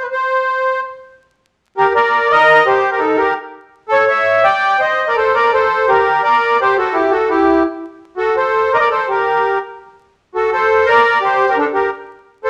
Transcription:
0.02 B4
0.12 C5
1.77 G4 A#4
1.94 A#4 D5
2.31 A#4 D#5
2.66 G4 C5
2.91 G4 A#4
2.99 D#4 A4
3.16 G4 A#4
3.89 A4 C#5
4.07 C#5 E5
4.43 D5 G5
4.79 C5 D#5
5.08 A#4 D5
5.16 A4 C5
5.34 A#4 D5
5.53 A4 C5
5.88 G4 A#4
6.23 A#4 D5
6.61 G4 C5
6.78 F#4 A4
6.93 E4 G4
7.11 F#4 A4
7.29 E4 G4
8.17 F#4 A4
8.37 A4 C5
8.73 A#4 D5 D#5
8.79 A#4 D5
8.90 A4 C5
9.09 G4 A#4
10.35 F#4 A4
10.52 A4 C5
10.86 A#4 D5
11.21 G4 C5
11.48 G4 A#4
11.57 D4 A4
11.73 G4 A#4
12.44 A4 C5

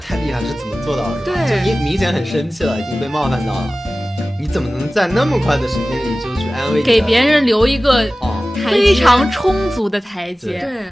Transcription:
0.10 A#1 D3 F3 A#3 D4 A4
0.29 A#4
0.39 D3 F3 A#3 D4 A4
0.59 C5
0.72 F1 D3 F3 A#3 D4 A4 D5
0.90 A#3 D4 A4
1.04 D3 F3 A#3 D4 A4
1.35 C2 C3 G3 A#3 E4 G4 G5
1.66 C3 G3 A#3 E4 G4
1.97 G2 C3 G3 A#3 E4 G4
2.15 A#3 E4 G4
2.29 C3 G3 A#3 E4 G4
2.60 F2 F3 A3 C4 E4 A4 E5
2.79 F5
2.91 F3 A3 C4 E4 A4
3.09 A5
3.22 C2 F3 A3 C4 E4 A4 G5
3.40 C4 E4 A4
3.53 F3 A3 C4 E4 A4
3.71 F5
3.85 G2 D3 F3 B3 D4 G4
4.17 D3 F3 B3 D4 G4
4.47 D2 D3 F3 B3 D4 G4
4.65 B3 D4 G4
4.79 D3 F3 B3 D4 G4
5.09 C2 C3 G3 A#3 E4 G4
5.29 A4
5.42 C3 G3 A#3 E4 G4 A#4
5.60 C5
5.72 G1 C3 G3 A#3 E4 G4
5.91 A#3 E4 G4 A#4
6.04 C3 G3 A#3 E4 G4
6.24 G4
6.35 F2 F3 A3 C4 E4 A4
6.54 C5
6.67 F3 A3 C4 E4 A4
6.97 E2 E3 B3 D4 G#4 B4
7.17 B3 D4 G#4
7.28 E3 B3 D4 G#4
7.60 A1 A3 C#4 E4 B4
7.91 A3 C#4 E4 B4 C#5
8.11 B4
8.22 E2 A3 C#4 E4 B4
8.42 C#4 E4 B4
8.54 A3 C#4 E4 B4 C#5
8.74 D5
8.85 D2 D3 F#3 A3 E4 F#4
9.05 E5
9.17 D3 F#3 A3 E4 F#4 F#5
9.37 D5
9.46 A1 D3 F#3 A3 E4 F#4
9.66 A3 E4 F#4

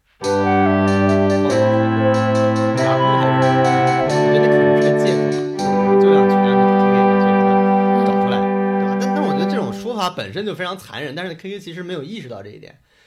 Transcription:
0.21 G2 B3 D4 G4 B4, tambourine
0.45 F#5
0.66 E5
0.87 D5, tambourine
1.08 E5, tambourine
1.29 D5, tambourine
1.48 A2 A3 C4 E4 C5, tambourine
2.14 tambourine
2.35 tambourine
2.56 tambourine
2.75 C3 C4 E4 E5, tambourine
2.99 B5
3.21 A5
3.42 G5, tambourine
3.64 F#5, tambourine
3.87 tambourine
4.01 E5
4.08 D3 A3 F#4 A4 D5, tambourine
4.82 tambourine
5.06 tambourine
5.32 tambourine
5.58 G2 G3 B3 G4 G5, tambourine
5.65 G3
5.72 B3
5.79 G4
5.86 B4

